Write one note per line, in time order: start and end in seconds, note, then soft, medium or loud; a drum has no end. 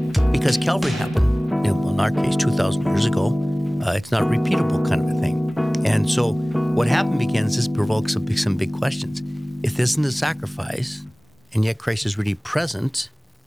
0.15 1.10 D#3 medium
0.15 1.11 A3 medium
0.15 1.11 B3 medium
0.15 kick medium
0.15 closed hi-hat medium
0.19 1.11 F#4 loud
0.49 closed hi-hat medium
0.83 snare loud
0.83 closed hi-hat medium
1.15 1.47 D#3 medium
1.15 1.47 A3 medium
1.15 1.48 B3 medium
1.15 1.48 F#4 medium
1.15 kick medium
1.50 2.13 D3 loud
1.50 2.13 G3 medium
1.50 2.14 B3 medium
1.50 2.14 E4 loud
2.16 2.80 D3 loud
2.16 2.80 G3 medium
2.16 2.80 B3 medium
2.16 2.81 E4 loud
2.85 3.79 D3 medium
2.85 3.79 G3 medium
2.85 3.80 B3 medium
2.85 3.80 E4 loud
4.19 4.51 D#3 medium
4.19 4.51 A3 medium
4.19 4.52 B3 medium
4.19 4.52 F#4 loud
4.52 5.47 D#3 medium
4.52 5.48 A3 medium
4.52 5.48 B3 medium
4.52 5.48 F#4 loud
5.56 6.50 D#3 medium
5.56 6.50 A3 medium
5.56 6.50 B3 medium
5.56 6.51 F#4 loud
6.54 6.86 D#3 medium
6.54 6.87 A3 medium
6.54 6.87 B3 medium
6.54 6.87 F#4 medium
6.89 11.05 D3 medium
6.89 11.05 G3 medium
6.89 11.05 B3 medium
6.89 11.06 E4 medium